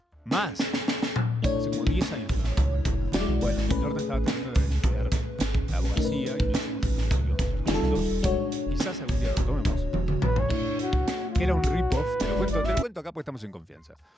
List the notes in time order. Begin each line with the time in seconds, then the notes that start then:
0.31 snare
0.59 snare
0.73 snare
0.88 snare
1.02 snare
1.16 mid tom
1.42 B1 A3 D4 E4 C#5, kick, closed hi-hat, muted conga
1.72 closed hi-hat, muted conga
1.87 A1, kick
2.01 snare, closed hi-hat, high conga
2.29 A1, kick, open hi-hat
2.44 snare
2.57 C#2, kick, closed hi-hat, muted conga, low conga
2.85 F#1, kick, closed hi-hat, muted conga, low conga
3.12 E1 F#3 E4 F#4 D5, snare, closed hi-hat, high conga
3.20 G#3
3.28 B1, high conga
3.41 G1, open hi-hat, high conga
3.57 G#1, snare
3.69 A1 A3 C#4 G#4 B4, kick, closed hi-hat, muted conga
3.99 closed hi-hat, muted conga
4.13 A1
4.26 snare, closed hi-hat, high conga
4.55 C#2, kick, open hi-hat
4.70 snare
4.83 B1, kick, closed hi-hat, muted conga, low conga
5.12 kick, snare, closed hi-hat, muted conga, low conga
5.39 G#1, snare, closed hi-hat, high conga
5.55 kick, high conga
5.68 A#1, open hi-hat, high conga
5.84 snare
5.96 B1 A3 C#4 D#4 A#4, kick, closed hi-hat, muted conga
6.05 B4
6.25 closed hi-hat, muted conga
6.40 A1, kick
6.54 snare, closed hi-hat, high conga
6.83 A1, kick, open hi-hat
6.98 snare
7.11 C#2, kick, closed hi-hat, muted conga, low conga
7.39 F#1, kick, snare, closed hi-hat, muted conga, low conga
7.66 F1 G3 D#4 F4 G#4, snare, closed hi-hat, high conga
7.74 A4
7.82 C2, snare, high conga
7.95 D1, open hi-hat, high conga
8.10 D#1
8.23 E1 G#3 D4 F#4 C#5, kick, closed hi-hat, muted conga
8.52 closed hi-hat
8.66 E1
8.80 snare, closed hi-hat, high conga
9.08 G#1, kick, open hi-hat
9.23 snare
9.37 F#1, kick, closed hi-hat, muted conga, low conga
9.65 D1, kick, closed hi-hat, muted conga, low conga
9.93 E1, high tom, high conga
10.08 mid tom, high conga
10.22 A#1 B4, mid tom, high conga
10.36 C#5, floor tom
10.49 B1 A3 D4 E4 C#5, kick, crash
10.79 F#4, closed hi-hat
10.93 C#2, kick
11.08 snare, closed hi-hat
11.30 F4
11.35 D2, kick, closed hi-hat
11.39 F#4
11.64 B1, kick, closed hi-hat
11.92 B4, kick, snare, closed hi-hat
12.20 E1 G3 E4 F#4 D5, snare, closed hi-hat
12.27 G#3
12.35 F#1, snare
12.48 G1 D5, closed hi-hat
12.63 G#1 E5, snare
12.77 A1 A3 C#4 G#4 B4, kick, closed hi-hat